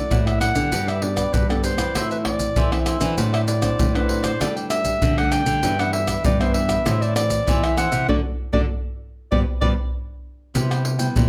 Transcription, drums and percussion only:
0.11 pandeiro, maracas, surdo
0.27 pandeiro, tamborim, maracas
0.41 pandeiro, tamborim, maracas
0.55 pandeiro, maracas, surdo
0.72 pandeiro, maracas, surdo
0.88 pandeiro, tamborim, maracas
1.02 pandeiro
1.17 pandeiro, tamborim, maracas, surdo
1.34 pandeiro, maracas, surdo
1.50 pandeiro, tamborim, maracas
1.64 pandeiro, maracas
1.78 pandeiro, tamborim, maracas, surdo
1.95 pandeiro, tamborim, maracas, surdo
2.11 pandeiro, maracas
2.25 pandeiro, tamborim, surdo
2.39 pandeiro, maracas, surdo
2.56 pandeiro, maracas, surdo
2.72 pandeiro, tamborim, maracas
2.86 pandeiro, tamborim, maracas
3.01 pandeiro, maracas, surdo
3.18 pandeiro, maracas, surdo
3.34 pandeiro, tamborim, maracas
3.48 pandeiro, maracas
3.62 pandeiro, tamborim, maracas, surdo
3.79 pandeiro, maracas, surdo
3.95 pandeiro, tamborim, maracas
4.09 pandeiro
4.24 pandeiro, tamborim, maracas, surdo
4.41 pandeiro, tamborim, maracas, surdo
4.57 pandeiro, maracas
4.70 pandeiro, tamborim, maracas
4.85 pandeiro, maracas, surdo
5.02 pandeiro, maracas, surdo
5.18 pandeiro, tamborim, maracas
5.32 pandeiro, tamborim, maracas
5.46 pandeiro, maracas, surdo
5.63 pandeiro, maracas, surdo
5.79 pandeiro, tamborim, maracas
5.93 pandeiro
6.07 pandeiro, tamborim, maracas, surdo
6.25 pandeiro, maracas, surdo
6.41 pandeiro, tamborim, maracas
6.54 pandeiro
6.69 pandeiro, tamborim, maracas, surdo
6.86 pandeiro, tamborim, maracas, surdo
7.02 pandeiro, maracas
7.16 pandeiro, tamborim, maracas
7.30 pandeiro, maracas, surdo
7.48 pandeiro, maracas, surdo
7.64 pandeiro, tamborim, maracas
7.77 pandeiro, tamborim, maracas
7.92 pandeiro, maracas, surdo
8.09 surdo
8.54 surdo
9.32 surdo
9.62 surdo
10.55 pandeiro, maracas, surdo
10.71 pandeiro, tamborim, maracas
10.85 pandeiro
10.99 pandeiro, maracas
11.16 pandeiro, maracas, surdo

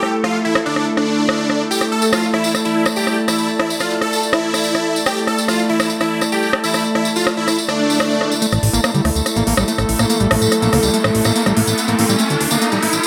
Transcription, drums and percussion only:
0.03 cross-stick
0.24 cross-stick
0.55 cross-stick
0.76 cross-stick
0.97 cross-stick
1.29 cross-stick
1.50 cross-stick
1.72 tambourine
1.81 cross-stick, tambourine
2.02 tambourine
2.13 cross-stick, tambourine
2.23 tambourine
2.34 cross-stick
2.44 tambourine
2.55 cross-stick, tambourine
2.65 tambourine
2.86 cross-stick, tambourine
2.96 tambourine
3.07 cross-stick, tambourine
3.28 cross-stick, tambourine
3.38 tambourine
3.48 tambourine
3.59 cross-stick
3.70 tambourine
3.80 cross-stick, tambourine
3.90 tambourine
4.01 cross-stick
4.13 tambourine
4.23 tambourine
4.33 cross-stick, tambourine
4.54 cross-stick, tambourine
4.64 tambourine
4.75 cross-stick, tambourine
4.96 tambourine
5.06 cross-stick, tambourine
5.17 tambourine
5.27 cross-stick
5.38 tambourine
5.48 cross-stick, tambourine
5.59 tambourine
5.80 cross-stick, tambourine
5.90 tambourine
6.00 cross-stick, tambourine
6.21 cross-stick, tambourine
6.32 tambourine
6.43 tambourine
6.53 cross-stick
6.64 tambourine
6.74 cross-stick, tambourine
6.85 tambourine
6.95 cross-stick
7.05 tambourine
7.16 tambourine
7.27 cross-stick, tambourine
7.48 cross-stick, tambourine
7.58 tambourine
7.69 cross-stick, tambourine
7.90 tambourine
8.00 cross-stick, tambourine
8.11 tambourine
8.21 cross-stick
8.32 tambourine
8.42 closed hi-hat, tambourine
8.52 cross-stick, closed hi-hat, tambourine
8.63 open hi-hat
8.73 closed hi-hat, tambourine
8.84 cross-stick, closed hi-hat, tambourine
8.94 closed hi-hat, tambourine
9.05 cross-stick, open hi-hat
9.15 closed hi-hat, tambourine
9.26 cross-stick, closed hi-hat, tambourine
9.36 closed hi-hat, tambourine
9.47 open hi-hat
9.57 cross-stick, closed hi-hat, tambourine
9.68 closed hi-hat, tambourine
9.78 cross-stick, closed hi-hat, tambourine
9.89 open hi-hat
9.99 cross-stick, closed hi-hat, tambourine
10.10 closed hi-hat, tambourine
10.20 closed hi-hat, tambourine
10.31 cross-stick, open hi-hat
10.41 closed hi-hat, tambourine
10.52 cross-stick, closed hi-hat, tambourine
10.62 closed hi-hat, tambourine
10.73 cross-stick, open hi-hat
10.83 closed hi-hat, tambourine
10.94 closed hi-hat, tambourine
11.04 cross-stick, closed hi-hat, tambourine
11.15 open hi-hat
11.25 cross-stick, closed hi-hat, tambourine
11.35 closed hi-hat, tambourine
11.46 cross-stick, closed hi-hat, tambourine
11.57 open hi-hat
11.67 closed hi-hat, tambourine
11.78 closed hi-hat, tambourine
11.88 closed hi-hat, tambourine
11.99 open hi-hat
12.09 closed hi-hat, tambourine
12.19 closed hi-hat, tambourine
12.30 closed hi-hat, tambourine
12.41 open hi-hat
12.51 closed hi-hat, tambourine
12.62 closed hi-hat, tambourine
12.72 closed hi-hat, tambourine
12.83 open hi-hat
12.93 closed hi-hat, tambourine
13.03 tambourine

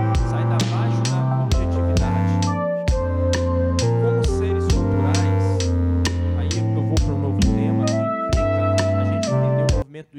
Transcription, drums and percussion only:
0.15 kick, closed hi-hat
0.60 snare, closed hi-hat
1.05 closed hi-hat
1.52 kick, closed hi-hat
1.97 kick, closed hi-hat
2.42 closed hi-hat
2.88 kick, closed hi-hat
3.33 cross-stick, closed hi-hat
3.79 closed hi-hat
4.24 kick, closed hi-hat
4.70 kick, closed hi-hat
5.15 closed hi-hat
5.60 closed hi-hat
6.05 cross-stick, closed hi-hat
6.51 closed hi-hat
6.97 kick, closed hi-hat
7.42 kick, closed hi-hat
7.87 closed hi-hat
8.33 kick, closed hi-hat
8.78 cross-stick, closed hi-hat
9.23 closed hi-hat
9.69 kick, closed hi-hat

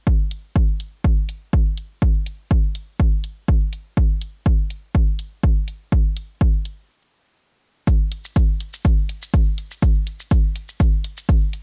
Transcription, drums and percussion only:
0.07 kick
0.31 closed hi-hat
0.56 kick
0.80 closed hi-hat
1.04 kick
1.29 closed hi-hat
1.53 kick
1.78 closed hi-hat
2.02 kick
2.26 closed hi-hat
2.51 kick
2.75 closed hi-hat
3.00 kick
3.24 closed hi-hat
3.48 kick
3.73 closed hi-hat
3.97 kick
4.21 closed hi-hat
4.46 kick
4.70 closed hi-hat
4.95 kick
5.19 closed hi-hat
5.43 kick
5.68 closed hi-hat
5.92 kick
6.17 closed hi-hat
6.41 kick
6.65 closed hi-hat
7.87 kick, shaker
8.12 closed hi-hat
8.25 shaker
8.36 kick, shaker
8.60 closed hi-hat
8.73 shaker
8.85 kick, shaker
9.09 closed hi-hat
9.22 shaker
9.34 kick, shaker
9.58 closed hi-hat
9.71 shaker
9.82 kick, shaker
10.07 closed hi-hat
10.20 shaker
10.31 kick, shaker
10.56 closed hi-hat
10.69 shaker
10.80 kick, shaker
11.04 closed hi-hat
11.17 shaker
11.29 kick, shaker
11.53 closed hi-hat

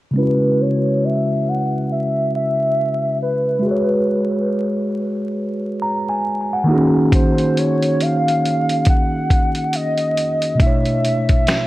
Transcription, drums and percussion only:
7.12 kick, closed hi-hat
7.38 closed hi-hat
7.57 closed hi-hat
7.82 closed hi-hat
8.00 closed hi-hat
8.28 closed hi-hat
8.45 closed hi-hat
8.69 closed hi-hat
8.85 kick, closed hi-hat
9.30 kick, closed hi-hat
9.55 closed hi-hat
9.73 closed hi-hat
9.97 closed hi-hat
10.17 closed hi-hat
10.42 closed hi-hat
10.60 kick, closed hi-hat
10.85 closed hi-hat
11.05 closed hi-hat
11.29 kick, closed hi-hat
11.47 finger snap, snare, closed hi-hat

